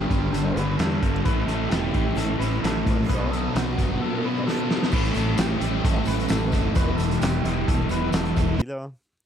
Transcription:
Already playing: G2 D3 G3 B3 D4 G4
0.08 G1 G2 D3 G3, kick, closed hi-hat
0.31 G1 G2 D3 G3 A4, closed hi-hat
0.56 G1 G2 D3 G3 B3 D4 B4, closed hi-hat
0.78 E2 G2 D3 G3 A4, snare, closed hi-hat
0.82 G3 B3 D4
1.01 G1 G2 D3 G3, kick, closed hi-hat
1.24 A1 A2 E3 G3 A3 C#4 E4 B4, kick, closed hi-hat
1.47 A1 A2 E3 A3 A4, closed hi-hat
1.69 E1 A2 E3 A3 G4, snare, closed hi-hat
1.93 A1 A2 E3 A3, kick, closed hi-hat
2.16 A1 A2 E3 A3 A4, closed hi-hat
2.38 A1 A2 E3 G3 A3 C#4 E4 B4, closed hi-hat
2.61 A1 A2 E3 G3 A3 C#4 E4 A4, snare, closed hi-hat
2.84 A1 A2 E3 A3, kick, closed hi-hat
3.07 B1 B2 F#3 B3 D4 B4, kick, closed hi-hat
3.31 B2 F#3 B3 A4, closed hi-hat
3.53 B1 B2 F#3 B3 F#4, snare, closed hi-hat
3.76 G1 B2 F#3 B3, kick, closed hi-hat
4.00 B2 F#3 B3 A4
4.22 B2 F#3 B3 D4 B4
4.46 B2 F#3 B3 D4 A4, snare
4.68 B2 F#3 B3, snare
4.83 snare
4.90 A1 A2 E3 G3 C#4 B4, kick, crash, tambourine
4.94 A3 E4
5.05 closed hi-hat
5.14 A1 A3 A4, closed hi-hat, tambourine
5.18 E3
5.37 A1 A2 E3 G4, snare, closed hi-hat, tambourine
5.42 A3
5.59 A1 E3 A3, closed hi-hat, tambourine
5.63 A2
5.84 A1 A4, kick, closed hi-hat
6.06 A1 B4, closed hi-hat, tambourine
6.20 closed hi-hat
6.28 A1 A2 E3 A4, snare, closed hi-hat, tambourine
6.33 A3
6.52 F#1 A2 E3 G3 A3 C#4 E4, kick, closed hi-hat, tambourine
6.73 E1 E2 B2 E3 G3 B3 B4, kick, closed hi-hat, tambourine
6.77 E3 E4
6.96 E1 E3 A4, closed hi-hat, tambourine
7.02 B2
7.11 closed hi-hat
7.20 E1 E2 B2 G4, snare, closed hi-hat, tambourine
7.24 E3
7.42 E1 B2 E3, closed hi-hat, tambourine
7.47 E2
7.68 E1 A4, kick, closed hi-hat
7.89 E1 B4, closed hi-hat, tambourine
8.11 E1 E2 B2 E3 A4, snare, closed hi-hat, tambourine
8.25 closed hi-hat
8.36 E1 B2 E3 G3 B3 E4, kick, closed hi-hat, tambourine
8.58 C3

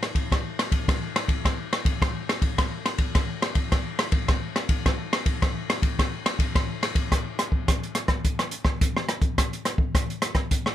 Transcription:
0.03 cross-stick, ride
0.15 kick, ride
0.32 kick, cross-stick, ride
0.59 cross-stick, ride
0.72 kick, ride
0.88 kick, cross-stick, ride
1.16 cross-stick, ride
1.28 kick, ride
1.45 kick, cross-stick, ride
1.73 cross-stick, ride
1.85 kick, ride
2.02 kick, cross-stick, ride
2.29 cross-stick, ride
2.42 kick, ride
2.58 kick, cross-stick, ride
2.86 cross-stick, ride
2.98 kick, ride
3.15 kick, cross-stick, ride
3.42 cross-stick, ride
3.55 kick, ride
3.72 kick, cross-stick, ride
3.99 cross-stick, ride
4.12 kick, ride
4.28 kick, cross-stick, ride
4.56 cross-stick, ride
4.69 kick, ride
4.86 kick, cross-stick, ride
5.13 cross-stick, ride
5.26 kick, ride
5.42 kick, cross-stick, ride
5.70 cross-stick, ride
5.82 kick, ride
5.99 kick, cross-stick, ride
6.26 cross-stick, ride
6.39 kick, ride
6.55 kick, cross-stick, ride
6.83 cross-stick, ride
6.95 kick, ride
7.12 kick, cross-stick, closed hi-hat
7.39 cross-stick, closed hi-hat
7.52 kick
7.68 kick, cross-stick, closed hi-hat
7.83 closed hi-hat
7.95 cross-stick, closed hi-hat
8.08 kick, cross-stick, closed hi-hat
8.25 kick, closed hi-hat
8.39 cross-stick, closed hi-hat
8.51 closed hi-hat
8.65 kick, cross-stick
8.81 kick, closed hi-hat
8.97 cross-stick
9.09 cross-stick, closed hi-hat
9.22 kick, closed hi-hat
9.38 kick, cross-stick, closed hi-hat
9.53 closed hi-hat
9.65 cross-stick, closed hi-hat
9.78 kick
9.95 kick, cross-stick, closed hi-hat
10.10 closed hi-hat
10.22 cross-stick, closed hi-hat
10.35 kick, cross-stick, closed hi-hat
10.51 kick, closed hi-hat
10.66 cross-stick

